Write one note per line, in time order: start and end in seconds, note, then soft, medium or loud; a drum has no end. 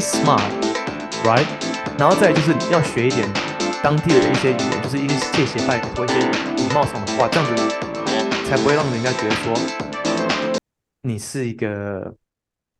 0.00 0.12 C4 medium
0.00 0.13 E4 medium
0.00 0.13 A4 medium
0.00 muted fingered electric bass stroke soft
0.00 closed hi-hat soft
0.00 tambourine soft
0.00 maracas soft
0.12 0.21 A2 medium
0.12 0.36 G3 medium
0.12 0.35 G3 loud
0.12 0.35 A3 medium
0.12 0.37 C4 medium
0.12 0.35 C4 medium
0.12 0.35 E4 medium
0.12 0.37 E4 medium
0.12 0.35 G4 loud
0.12 0.37 A4 medium
0.12 open hi-hat loud
0.12 tambourine medium
0.12 low conga medium
0.12 maracas medium
0.26 muted fingered electric bass stroke soft
0.26 closed hi-hat medium
0.26 tambourine soft
0.26 high conga medium
0.26 maracas soft
0.37 0.54 A1 medium
0.37 0.50 G3 medium
0.37 0.48 G3 medium
0.37 0.49 A3 medium
0.37 0.51 C4 loud
0.37 0.49 C4 medium
0.37 0.49 E4 medium
0.37 0.50 E4 medium
0.37 0.49 G4 medium
0.37 kick loud
0.37 snare loud
0.37 tambourine soft
0.50 0.64 G3 medium
0.50 0.65 A3 medium
0.50 0.65 C4 medium
0.50 0.76 C4 medium
0.50 0.65 E4 medium
0.50 0.75 E4 medium
0.50 0.65 G4 medium
0.50 0.74 A4 medium
0.50 closed hi-hat soft
0.50 tambourine soft
0.50 maracas soft
0.62 0.71 A2 loud
0.62 open hi-hat loud
0.62 tambourine medium
0.62 high conga medium
0.62 maracas medium
0.75 0.86 C4 medium
0.75 0.86 E4 medium
0.75 0.87 A4 medium
0.75 cross-stick medium
0.75 closed hi-hat medium
0.75 tambourine soft
0.75 maracas soft
0.86 1.03 D2 loud
0.86 1.10 F3 medium
0.86 1.11 C4 loud
0.86 1.12 E4 loud
0.86 1.13 A4 loud
0.86 kick loud
0.86 tambourine soft
0.86 maracas medium
0.99 closed hi-hat soft
0.99 tambourine soft
0.99 high conga medium
0.99 maracas soft
1.11 1.20 A1 medium
1.11 1.35 F3 medium
1.11 1.36 C4 medium
1.11 1.36 E4 medium
1.11 1.37 A4 medium
1.11 open hi-hat loud
1.11 tambourine medium
1.11 maracas medium
1.25 cross-stick medium
1.25 closed hi-hat medium
1.25 tambourine soft
1.25 maracas soft
1.36 1.53 D2 loud
1.36 1.60 F3 medium
1.36 1.61 C4 medium
1.36 1.61 E4 loud
1.36 1.62 A4 loud
1.36 kick loud
1.36 snare loud
1.36 tambourine soft
1.36 maracas medium
1.49 closed hi-hat medium
1.49 tambourine soft
1.49 high conga medium
1.49 low conga medium
1.49 maracas soft
1.61 1.70 A1 medium
1.61 1.74 F3 medium
1.61 1.71 F3 medium
1.61 1.71 A3 medium
1.61 1.71 C4 medium
1.61 1.75 C4 medium
1.61 1.71 D4 medium
1.61 1.71 E4 medium
1.61 1.74 E4 medium
1.61 1.72 A4 medium
1.61 open hi-hat loud
1.61 tambourine medium
1.61 maracas medium
1.74 2.00 C4 medium
1.74 1.98 E4 medium
1.74 1.97 A4 medium
1.74 closed hi-hat medium
1.74 tambourine soft
1.74 maracas soft
1.86 1.99 D2 loud
1.86 kick loud
1.86 tambourine soft
1.86 high conga loud
1.86 maracas soft
1.99 2.10 C4 soft
1.99 2.11 E4 medium
1.99 2.11 A4 medium
1.99 2.07 D5 medium
1.99 muted fingered electric bass stroke soft
1.99 closed hi-hat soft
1.99 tambourine soft
1.99 maracas soft
2.10 2.36 A1 loud
2.10 2.34 F3 medium
2.10 2.33 F3 loud
2.10 2.33 A3 medium
2.10 2.33 C4 medium
2.10 2.35 C4 medium
2.10 2.33 D4 medium
2.10 2.33 E4 loud
2.10 2.35 E4 medium
2.10 2.36 A4 medium
2.10 2.19 D5 medium
2.10 open hi-hat loud
2.10 tambourine medium
2.10 maracas medium
2.23 2.90 C5 loud
2.23 closed hi-hat medium
2.23 tambourine soft
2.23 high conga medium
2.23 maracas soft
2.35 2.52 D2 medium
2.35 2.48 F3 medium
2.35 2.49 C4 medium
2.35 2.48 E4 loud
2.35 2.47 A4 loud
2.35 kick loud
2.35 snare loud
2.35 tambourine soft
2.35 maracas medium
2.48 2.63 F3 medium
2.48 2.63 A3 medium
2.48 2.63 C4 medium
2.48 2.74 C4 medium
2.48 2.63 D4 medium
2.48 2.63 E4 medium
2.48 2.73 E4 medium
2.48 2.71 A4 medium
2.48 closed hi-hat soft
2.48 tambourine soft
2.48 low conga medium
2.48 maracas soft
2.60 2.69 A1 medium
2.60 open hi-hat loud
2.60 tambourine medium
2.60 high conga medium
2.60 maracas medium
2.73 2.84 C4 medium
2.73 2.86 E4 medium
2.73 2.85 A4 medium
2.73 cross-stick medium
2.73 closed hi-hat medium
2.73 tambourine soft
2.73 maracas soft
2.85 2.98 G1 loud
2.85 3.08 F3 medium
2.85 3.09 C4 medium
2.85 3.10 D4 medium
2.85 3.11 A4 loud
2.85 kick loud
2.85 tambourine soft
2.85 maracas medium
2.98 muted fingered electric bass stroke soft
2.98 closed hi-hat soft
2.98 tambourine soft
2.98 high conga medium
2.98 maracas soft
3.10 3.19 G2 medium
3.10 3.33 F3 medium
3.10 3.34 C4 medium
3.10 3.34 D4 medium
3.10 3.35 A4 medium
3.10 open hi-hat loud
3.10 tambourine medium
3.10 maracas medium
3.23 kick medium
3.23 cross-stick medium
3.23 closed hi-hat medium
3.23 tambourine soft
3.34 3.51 G1 loud
3.34 3.58 F3 medium
3.34 3.59 C4 loud
3.34 3.59 D4 loud
3.34 3.60 A4 loud
3.34 kick loud
3.34 snare loud
3.34 tambourine soft
3.34 maracas soft
3.48 closed hi-hat medium
3.48 tambourine soft
3.48 high conga medium
3.48 low conga medium
3.48 maracas soft
3.59 3.68 G2 medium
3.59 3.72 F3 medium
3.59 3.69 G3 medium
3.59 3.69 A3 medium
3.59 3.69 C4 medium
3.59 3.73 C4 medium
3.59 3.69 D4 medium
3.59 3.72 D4 medium
3.59 3.69 F4 medium
3.59 3.71 A4 medium
3.59 open hi-hat loud
3.59 tambourine medium
3.59 maracas medium
3.72 3.98 C4 medium
3.72 3.97 D4 medium
3.72 3.95 A4 medium
3.72 closed hi-hat medium
3.72 tambourine soft
3.72 maracas soft
3.85 3.97 G1 loud
3.85 kick loud
3.85 tambourine soft
3.85 high conga loud
3.85 maracas medium
3.97 4.08 C4 medium
3.97 4.09 D4 medium
3.97 4.09 A4 medium
3.97 muted fingered electric bass stroke soft
3.97 closed hi-hat medium
3.97 tambourine soft
3.97 maracas soft
4.09 4.36 G2 loud
4.09 4.32 F3 medium
4.09 4.31 G3 loud
4.09 4.31 A3 loud
4.09 4.33 C4 medium
4.09 4.32 C4 medium
4.09 4.32 D4 medium
4.09 4.33 D4 medium
4.09 4.32 F4 loud
4.09 4.33 A4 medium
4.09 open hi-hat loud
4.09 tambourine medium
4.09 low conga medium
4.09 maracas medium
4.22 closed hi-hat medium
4.22 tambourine soft
4.22 high conga medium
4.22 maracas soft
4.33 4.50 G1 loud
4.33 4.47 F3 loud
4.33 4.45 G3 medium
4.33 4.45 A3 medium
4.33 4.47 C4 medium
4.33 4.45 C4 medium
4.33 4.46 D4 medium
4.33 4.45 A4 loud
4.33 kick loud
4.33 snare loud
4.33 tambourine soft
4.33 maracas medium
4.46 4.58 G3 medium
4.46 4.58 A3 medium
4.46 4.58 C4 medium
4.46 4.58 D4 medium
4.46 4.58 F4 medium
4.46 4.59 A4 medium
4.46 closed hi-hat soft
4.46 tambourine soft
4.46 maracas soft
4.58 4.67 C3 medium
4.58 5.07 E3 medium
4.58 5.07 B3 medium
4.58 5.08 D4 medium
4.58 5.10 A4 medium
4.58 open hi-hat loud
4.58 tambourine medium
4.58 high conga medium
4.58 maracas medium
4.72 cross-stick medium
4.72 closed hi-hat medium
4.72 tambourine soft
4.72 maracas soft
4.84 5.00 C2 loud
4.84 kick loud
4.84 tambourine soft
4.84 maracas medium
4.97 closed hi-hat soft
4.97 tambourine soft
4.97 high conga medium
4.97 maracas soft
5.08 5.17 C3 medium
5.08 5.32 E3 medium
5.08 5.32 B3 medium
5.08 5.33 D4 medium
5.08 5.33 A4 medium
5.08 open hi-hat loud
5.08 tambourine medium
5.08 maracas medium
5.22 cross-stick medium
5.22 closed hi-hat medium
5.22 tambourine soft
5.22 maracas soft
5.33 5.49 C2 loud
5.33 5.56 E3 loud
5.33 5.57 B3 medium
5.33 5.58 D4 loud
5.33 5.59 A4 loud
5.33 kick loud
5.33 snare loud
5.33 tambourine soft
5.33 maracas medium
5.46 closed hi-hat medium
5.46 tambourine soft
5.46 high conga medium
5.46 low conga medium
5.46 maracas soft
5.58 5.67 C3 medium
5.58 5.71 E3 medium
5.58 5.67 A3 medium
5.58 5.67 B3 medium
5.58 5.71 B3 medium
5.58 5.68 C4 medium
5.58 5.68 D4 medium
5.58 5.71 D4 medium
5.58 5.68 E4 medium
5.58 5.69 A4 medium
5.58 open hi-hat loud
5.58 tambourine medium
5.58 maracas medium
5.71 5.96 B3 medium
5.71 5.95 D4 medium
5.71 5.94 A4 medium
5.71 closed hi-hat medium
5.71 tambourine soft
5.71 maracas soft
5.82 5.96 C2 loud
5.82 kick loud
5.82 tambourine soft
5.82 high conga medium
5.82 maracas medium
5.95 6.07 B3 medium
5.95 6.08 D4 medium
5.95 6.08 A4 medium
5.95 6.04 D5 medium
5.95 muted fingered electric bass stroke soft
5.95 closed hi-hat medium
5.95 tambourine soft
5.95 maracas soft
6.07 6.35 C3 loud
6.07 6.31 E3 medium
6.07 6.30 A3 loud
6.07 6.30 B3 medium
6.07 6.32 B3 medium
6.07 6.30 C4 medium
6.07 6.30 D4 medium
6.07 6.32 D4 medium
6.07 6.30 E4 loud
6.07 6.33 A4 medium
6.07 6.16 D5 medium
6.07 open hi-hat loud
6.07 tambourine medium
6.07 maracas loud
6.20 closed hi-hat medium
6.20 tambourine soft
6.20 high conga medium
6.20 maracas soft
6.32 6.49 C2 loud
6.32 6.45 E3 loud
6.32 6.43 A3 medium
6.32 6.43 B3 medium
6.32 6.46 B3 medium
6.32 6.44 C4 medium
6.32 6.44 D4 medium
6.32 6.45 D4 loud
6.32 6.44 A4 medium
6.32 kick loud
6.32 snare loud
6.32 tambourine soft
6.32 maracas medium
6.45 6.60 A3 medium
6.45 6.60 B3 medium
6.45 6.71 B3 medium
6.45 6.60 C4 medium
6.45 6.70 D4 medium
6.45 6.60 D4 medium
6.45 6.60 E4 medium
6.45 6.69 A4 medium
6.45 closed hi-hat soft
6.45 tambourine soft
6.45 low conga medium
6.45 maracas soft
6.57 6.66 C3 medium
6.57 open hi-hat loud
6.57 tambourine medium
6.57 high conga medium
6.57 maracas medium
6.70 6.82 B3 medium
6.70 6.83 D4 medium
6.70 6.82 A4 medium
6.70 cross-stick medium
6.70 closed hi-hat medium
6.70 tambourine soft
6.70 maracas soft
6.82 6.95 A1 loud
6.82 7.05 G3 medium
6.82 7.06 C4 loud
6.82 7.07 E4 loud
6.82 7.08 A4 loud
6.82 kick loud
6.82 tambourine soft
6.82 maracas soft
6.95 muted fingered electric bass stroke soft
6.95 closed hi-hat soft
6.95 tambourine soft
6.95 high conga medium
6.95 maracas soft
7.07 7.15 A2 medium
7.07 7.31 G3 medium
7.07 7.31 C4 medium
7.07 7.32 E4 medium
7.07 7.32 A4 medium
7.07 open hi-hat loud
7.07 tambourine medium
7.07 maracas loud
7.20 7.29 C5 medium
7.20 muted fingered electric bass stroke soft
7.20 kick medium
7.20 cross-stick medium
7.20 closed hi-hat medium
7.20 tambourine soft
7.20 maracas soft
7.32 7.48 A1 loud
7.32 7.55 G3 medium
7.32 7.56 C4 loud
7.32 7.57 E4 loud
7.32 7.57 A4 loud
7.32 8.02 D5 medium
7.32 kick loud
7.32 snare loud
7.32 tambourine soft
7.32 maracas medium
7.45 closed hi-hat medium
7.45 tambourine soft
7.45 high conga medium
7.45 low conga loud
7.45 maracas soft
7.56 7.65 A2 medium
7.56 7.69 G3 medium
7.56 7.66 G3 medium
7.56 7.66 A3 medium
7.56 7.66 C4 medium
7.56 7.70 C4 medium
7.56 7.66 E4 medium
7.56 7.69 E4 medium
7.56 7.66 G4 medium
7.56 7.68 A4 medium
7.56 open hi-hat loud
7.56 tambourine medium
7.56 maracas loud
7.69 7.95 C4 medium
7.69 7.94 E4 medium
7.69 7.93 A4 medium
7.69 closed hi-hat medium
7.69 tambourine soft
7.69 maracas soft
7.82 8.09 A1 loud
7.82 kick loud
7.82 tambourine soft
7.82 reverse cymbal medium
7.82 high conga loud
7.82 maracas medium
7.94 8.06 C4 medium
7.94 8.06 E4 medium
7.94 8.06 A4 medium
7.94 closed hi-hat medium
7.94 tambourine soft
7.94 low conga medium
7.94 maracas soft
8.05 8.19 A2 loud
8.05 8.28 G3 loud
8.05 8.30 G3 medium
8.05 8.28 A3 medium
8.05 8.28 C4 medium
8.05 8.30 C4 medium
8.05 8.28 E4 medium
8.05 8.31 E4 medium
8.05 8.28 G4 loud
8.05 8.31 A4 medium
8.05 open hi-hat loud
8.05 tambourine medium
8.05 low conga loud
8.05 maracas medium
8.19 muted fingered electric bass stroke soft
8.19 closed hi-hat medium
8.19 tambourine soft
8.19 high conga medium
8.19 maracas soft
8.31 8.47 A1 medium
8.31 8.44 G3 loud
8.31 8.44 C4 medium
8.31 8.44 E4 medium
8.31 8.42 G4 medium
8.31 8.42 A4 loud
8.31 kick loud
8.31 snare loud
8.31 tambourine soft
8.31 maracas medium
8.44 8.58 G3 medium
8.44 8.58 A3 medium
8.44 8.58 C4 medium
8.44 8.70 C4 soft
8.44 8.58 E4 medium
8.44 8.68 E4 medium
8.44 8.58 G4 medium
8.44 8.67 A4 medium
8.44 closed hi-hat soft
8.44 tambourine soft
8.44 maracas soft
8.56 8.64 A2 medium
8.56 open hi-hat loud
8.56 tambourine medium
8.56 high conga medium
8.56 maracas medium
8.68 8.80 C4 soft
8.68 8.80 E4 medium
8.68 8.81 A4 medium
8.68 cross-stick medium
8.68 closed hi-hat medium
8.68 tambourine soft
8.68 maracas soft
8.81 8.97 D2 loud
8.81 9.06 A4 loud
8.81 kick loud
8.81 crash medium
8.81 tambourine soft
8.94 closed hi-hat soft
8.94 tambourine soft
8.94 high conga medium
8.94 maracas soft
9.05 9.14 A1 medium
9.05 9.29 F3 medium
9.05 9.29 C4 medium
9.05 9.30 E4 medium
9.05 9.30 A4 medium
9.05 open hi-hat loud
9.05 tambourine medium
9.05 maracas loud
9.19 muted fingered electric bass stroke soft
9.19 cross-stick medium
9.19 closed hi-hat medium
9.19 tambourine soft
9.19 maracas soft
9.30 9.46 D2 loud
9.30 9.53 F3 medium
9.30 9.54 C4 loud
9.30 9.55 E4 loud
9.30 9.55 A4 loud
9.30 kick loud
9.30 snare loud
9.30 tambourine soft
9.30 maracas medium
9.43 closed hi-hat medium
9.43 tambourine soft
9.43 high conga medium
9.43 low conga loud
9.43 maracas soft
9.54 9.63 A1 medium
9.54 9.68 F3 medium
9.54 9.64 F3 medium
9.54 9.64 A3 medium
9.54 9.64 C4 medium
9.54 9.68 C4 medium
9.54 9.65 D4 medium
9.54 9.65 E4 medium
9.54 9.68 E4 medium
9.54 9.66 A4 medium
9.54 open hi-hat loud
9.54 tambourine medium
9.54 maracas medium
9.67 9.93 C4 medium
9.67 9.92 E4 medium
9.67 9.91 A4 medium
9.67 closed hi-hat medium
9.67 tambourine soft
9.67 maracas soft
9.79 9.93 D2 loud
9.79 kick loud
9.79 tambourine soft
9.79 high conga loud
9.79 maracas medium
9.92 10.04 C4 medium
9.92 10.04 E4 medium
9.92 10.04 A4 medium
9.92 10.00 D5 medium
9.92 muted fingered electric bass stroke soft
9.92 closed hi-hat medium
9.92 tambourine soft
9.92 maracas soft
10.04 10.30 A1 loud
10.04 10.28 F3 medium
10.04 10.26 F3 loud
10.04 10.27 A3 medium
10.04 10.27 C4 medium
10.04 10.28 C4 medium
10.04 10.27 D4 medium
10.04 10.27 E4 loud
10.04 10.29 E4 medium
10.04 10.29 A4 medium
10.04 10.13 D5 medium
10.04 open hi-hat loud
10.04 tambourine medium
10.04 maracas medium
10.18 10.58 C5 loud
10.18 closed hi-hat medium
10.18 tambourine soft
10.18 high conga medium
10.18 maracas soft
10.29 10.45 D2 medium
10.29 10.42 F3 medium
10.29 10.42 C4 medium
10.29 10.42 E4 loud
10.29 10.40 A4 medium
10.29 kick loud
10.29 snare loud
10.29 tambourine soft
10.29 maracas medium
10.42 10.56 F3 medium
10.42 10.56 A3 medium
10.42 10.57 C4 medium
10.42 10.58 C4 medium
10.42 10.57 D4 medium
10.42 10.58 E4 medium
10.42 10.57 E4 medium
10.42 10.58 A4 medium
10.42 closed hi-hat soft
10.42 tambourine soft
10.42 low conga medium
10.42 maracas soft
10.54 10.58 A1 medium
10.54 open hi-hat loud
10.54 tambourine medium
10.54 high conga medium
10.54 maracas medium